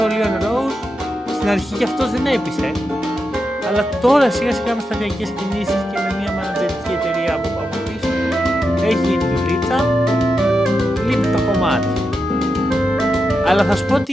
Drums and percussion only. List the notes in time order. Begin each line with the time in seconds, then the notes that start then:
0.10 ride
0.24 kick, ride
0.41 kick, cross-stick, ride
0.70 cross-stick, ride
0.83 kick, ride
1.00 kick, cross-stick, ride
1.28 cross-stick, ride
1.42 kick, ride
1.58 kick, ride
1.74 cross-stick
1.87 ride
2.00 kick, cross-stick, ride
2.17 kick, ride
2.32 cross-stick
2.45 ride
2.59 kick, ride
2.75 kick, cross-stick, ride
3.03 cross-stick, ride
3.17 kick, ride
3.34 kick, cross-stick, ride
3.62 cross-stick, ride
3.76 kick, ride
3.92 kick, ride
4.08 cross-stick
4.21 ride
4.35 kick, cross-stick, ride
4.51 kick, ride
4.67 cross-stick
4.80 ride
4.93 kick, ride
5.10 kick, cross-stick, ride
5.38 cross-stick, ride
5.52 kick, ride
5.68 kick, cross-stick, ride
5.97 cross-stick, ride
6.10 kick, ride
6.27 kick, ride
6.43 cross-stick
6.56 ride
6.69 kick, cross-stick, ride
6.86 kick, ride
7.01 cross-stick
7.14 ride
7.28 kick, ride
7.44 kick, cross-stick, ride
7.73 cross-stick, ride
7.86 kick, ride
8.03 kick, cross-stick, crash
8.32 cross-stick, ride
8.45 kick, cross-stick, ride
8.62 kick, ride
8.77 cross-stick
8.91 ride
9.04 kick, cross-stick, ride
9.20 kick, ride
9.36 cross-stick
9.49 ride
9.62 kick, cross-stick, ride
9.79 kick, cross-stick, ride
10.07 cross-stick, ride
10.21 kick, ride
10.37 kick, cross-stick, ride
10.66 cross-stick, ride
10.79 kick, cross-stick, ride
10.96 kick, ride
11.11 cross-stick
11.24 ride
11.38 kick, cross-stick, ride
11.54 kick, ride
11.70 cross-stick
11.83 ride
11.96 kick, cross-stick, ride
12.13 kick, cross-stick, ride
12.41 cross-stick, ride
12.55 kick, ride
12.72 kick, cross-stick, ride
13.00 cross-stick, ride
13.13 kick, cross-stick, ride
13.30 kick, ride
13.46 cross-stick
13.59 ride
13.72 kick, cross-stick, ride
13.89 kick, ride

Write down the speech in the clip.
ο Λίον Ρόουζ, στην αρχή και αυτός δεν έπεισε. Αλλά τώρα σιγά σιγά με σταδιακές κινήσεις και με μια μανατζερική εταιρεία από, από πίσω του έχει γίνει δουλίτσα. Λείπει το κομμάτι. Αλλά θα σου πω ότι